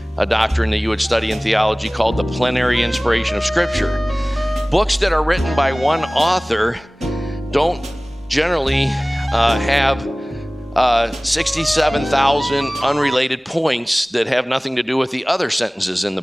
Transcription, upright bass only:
Already playing: D2
0.51 D2
1.30 C#2
2.12 C2
3.75 G1
5.38 D#2
6.74 muted upright bass stroke
7.01 G#1
8.66 C#2
10.04 muted upright bass stroke
10.31 G#1
11.95 A1

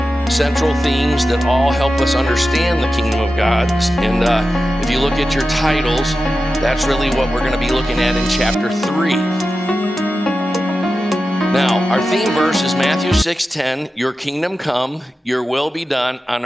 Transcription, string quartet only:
Already playing: C#4 F4 G#4 F5
1.69 D#5
3.98 A#3 D#4 C#5 F#5
8.56 A#3 F#4 C#5 F5
10.83 F#5
13.11 B2 A#4 D#5

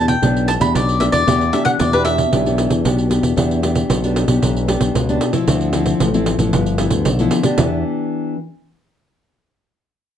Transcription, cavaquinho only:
0.08 G5
0.48 A5
0.61 B5
0.76 D5
1.00 E5
1.12 D5
1.53 E5
1.65 F#5
1.79 D5
1.93 B4
2.05 E5

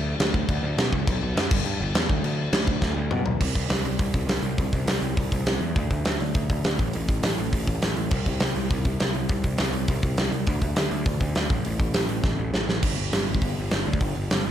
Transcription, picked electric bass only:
Already playing: D2
0.20 D2
0.49 D2
0.63 D2
0.77 B2
0.93 C#2
1.08 B1
1.22 B1
1.36 F#2
1.51 G1
1.65 G2
1.80 G1
1.95 E2
2.10 D2
2.24 D2
2.53 D2
2.82 D2
2.96 D2
3.11 B2
3.27 B1
3.41 C2
3.56 C2
3.70 C2
3.85 C2
4.00 C2
4.15 C2
4.27 C2
4.43 C2
4.59 C2
4.73 C2
4.87 C2
5.01 C2
5.17 C2
5.32 C2
5.46 C2
5.61 E2
5.76 D2
5.91 D2
6.06 D2
6.21 D2
6.35 D2
6.50 D2
6.66 D2
6.79 A1
6.95 A1
7.09 A1
7.23 A1
7.39 A1
7.53 A1
7.68 A1
7.82 A1
7.97 A1
8.12 C2
8.27 C2
8.41 C2
8.56 C2
8.71 C2
8.86 C2
9.00 C2
9.14 C2
9.30 C2
9.44 C2
9.59 C2
9.73 C2
9.89 C2
10.03 C2
10.19 C2
10.31 C2
10.48 D2
10.62 D2
10.77 D2
10.91 D2
11.07 D2
11.21 D2
11.36 D2
11.50 A1
11.66 A1
11.80 A1
11.94 A1
12.08 A1
12.24 A1
12.38 A1
12.53 A1
12.67 A1
12.83 G1
12.98 G1
13.13 G1
13.29 G1
13.42 G1
13.59 G1
13.72 G1
13.87 D2
14.01 G1
14.16 G1
14.32 G1
14.46 G1

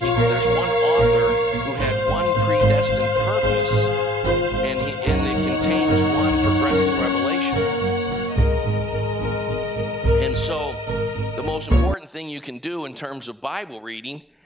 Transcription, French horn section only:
Already playing: F4
0.17 A#4
1.80 C5
3.44 G#4
4.25 F4
5.06 D#4
6.71 C#4
7.52 A#3
8.36 G#3
11.72 F4

